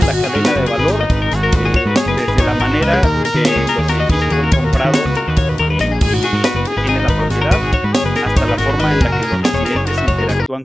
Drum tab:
CC |x------|-------|-------|-------|
RD |-xxxxxx|xxxxxxx|xxxxxxx|xxxxxxx|
SD |-oo-o-o|--ooo--|-oooo--|-oo---o|
BD |o----o-|oo--o--|o----o-|oo--o--|

CC |x------|-------|-------|
RD |-xxxxxx|xxxxxxx|xxxxxxx|
SD |--o---o|--oooo-|--oo--o|
BD |o----o-|oo--o--|o----o-|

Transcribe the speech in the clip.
la cadena de valor, eh, desde la manera que los edificios son comprados eh, y se tiene la propiedad, hasta la forma en la que los residentes interactúan